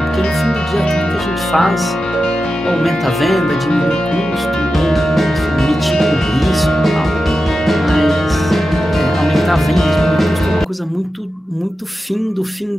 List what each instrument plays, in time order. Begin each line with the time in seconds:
Already playing: clean electric guitar D#3 A#3 D#4 F#4, twelve-string acoustic guitar A#3 D#4
0.10 picked electric bass D#2, twelve-string acoustic guitar D#3 F#3 A#3 D#4, clean electric guitar C#4
0.24 clean electric guitar D#4
0.33 picked electric bass D#2, clean electric guitar A#3
0.42 twelve-string acoustic guitar D#3 F#3 A#3 D#4
0.54 picked electric bass D#2, clean electric guitar F#4
0.74 picked electric bass D#2, twelve-string acoustic guitar D#3 F#3 A#3 D#4, clean electric guitar C#4
0.87 clean electric guitar D#4
0.96 picked electric bass F2, clean electric guitar A#3
1.06 twelve-string acoustic guitar F#3 A#3 D#4
1.17 picked electric bass A#1, twelve-string acoustic guitar A#2 F3 A#3 C#4, clean electric guitar F3
1.40 clean electric guitar F3
1.60 picked electric bass A#1, clean electric guitar A#3
1.81 picked electric bass A#1, twelve-string acoustic guitar A#2 F3 A#3 C#4, clean electric guitar C#4
2.02 picked electric bass A#1, clean electric guitar A#3
2.13 twelve-string acoustic guitar A#2 F3 A#3 C#4
2.23 picked electric bass A#1, clean electric guitar F4
2.43 picked electric bass A#1, twelve-string acoustic guitar A#2 F3 A#3 C#4, clean electric guitar C#4
2.65 picked electric bass A#1, clean electric guitar A#3
2.75 twelve-string acoustic guitar F3 A#3 C#4
2.86 picked electric bass A1, clean electric guitar F4
3.06 picked electric bass A#1, twelve-string acoustic guitar A#2 F3 A#3 C#4, clean electric guitar F3
3.27 picked electric bass A#1, clean electric guitar A#3
3.48 picked electric bass A#1, twelve-string acoustic guitar A#2 F3 A#3 C#4, clean electric guitar C#4
3.69 picked electric bass A#1, clean electric guitar A#3
3.81 twelve-string acoustic guitar A#2 F3 A#3 C#4
3.90 picked electric bass A#1, clean electric guitar F4
4.11 picked electric bass A#1, twelve-string acoustic guitar A#2 F3 A#3 C#4, clean electric guitar C#4
4.32 picked electric bass C2, clean electric guitar A#3
4.42 twelve-string acoustic guitar F3 A#3 C#4
4.54 picked electric bass C#2, clean electric guitar F4
4.74 picked electric bass D#2, twelve-string acoustic guitar D#3 F#3 A#3 D#4, clean electric guitar D#3, kick, closed hi-hat
4.96 picked electric bass D#2, clean electric guitar A#3, kick, closed hi-hat
5.16 picked electric bass D#2, twelve-string acoustic guitar D#3 F#3 A#3 D#4, clean electric guitar D#4, snare, closed hi-hat
5.37 picked electric bass D#2, clean electric guitar A#3, kick, closed hi-hat
5.47 twelve-string acoustic guitar D#3 F#3 A#3 D#4
5.58 picked electric bass D#2, clean electric guitar F#4, kick, closed hi-hat
5.78 picked electric bass D#2, twelve-string acoustic guitar D#3 F#3 A#3 D#4, clean electric guitar C#4, closed hi-hat
5.90 clean electric guitar D#4
5.99 picked electric bass F2, clean electric guitar A#3, snare, closed hi-hat
6.10 twelve-string acoustic guitar F#3 A#3 D#4
6.21 picked electric bass C#2, clean electric guitar F#4, kick, closed hi-hat
6.40 picked electric bass D#2, twelve-string acoustic guitar D#3 F#3 A#3 D#4, clean electric guitar D#3, kick, closed hi-hat
6.63 picked electric bass D#2, clean electric guitar A#3, kick, closed hi-hat
6.83 picked electric bass D#2, twelve-string acoustic guitar D#3 F#3 A#3 D#4, clean electric guitar D#4, snare, closed hi-hat
7.04 picked electric bass D#2, clean electric guitar A#3, kick, closed hi-hat
7.15 twelve-string acoustic guitar D#3 F#3 A#3 D#4
7.26 picked electric bass D#2, clean electric guitar F#4, kick, closed hi-hat
7.46 picked electric bass D#2, twelve-string acoustic guitar D#3 F#3 A#3 D#4, clean electric guitar D#4, kick, closed hi-hat
7.66 picked electric bass F2, clean electric guitar A#3, snare, closed hi-hat
7.76 twelve-string acoustic guitar A#3 D#4
7.87 twelve-string acoustic guitar F2 C3 D#3 A3 D#4, picked electric bass F2, clean electric guitar D#3, kick, closed hi-hat
8.09 clean electric guitar D#3, closed hi-hat
8.30 picked electric bass F2, clean electric guitar A3, kick, closed hi-hat
8.50 picked electric bass F2, twelve-string acoustic guitar C3 D#3 A3 D#4, clean electric guitar C4, snare, closed hi-hat
8.71 picked electric bass F2, clean electric guitar A3, kick, closed hi-hat
8.81 twelve-string acoustic guitar F2 C3 D#3 A3 D#4
8.93 picked electric bass F2, clean electric guitar F4, kick, closed hi-hat
9.13 picked electric bass F2, twelve-string acoustic guitar C3 D#3 A3 D#4, clean electric guitar C4, closed hi-hat
9.34 picked electric bass F2, clean electric guitar A3, snare, closed hi-hat
9.45 twelve-string acoustic guitar D#3 A3 D#4
9.56 picked electric bass D#2, clean electric guitar F4, kick, closed hi-hat
9.76 picked electric bass F2, twelve-string acoustic guitar C3 D#3 A3 D#4, clean electric guitar D#3, kick, closed hi-hat
9.97 picked electric bass F2, clean electric guitar A3, kick, closed hi-hat
10.19 picked electric bass F2, twelve-string acoustic guitar C3 D#3 A3 D#4, clean electric guitar C4, snare, closed hi-hat
10.39 picked electric bass F2, clean electric guitar A3, kick, closed hi-hat
10.51 twelve-string acoustic guitar F2 C3 D#3 A3 D#4
10.60 picked electric bass F2, kick, snare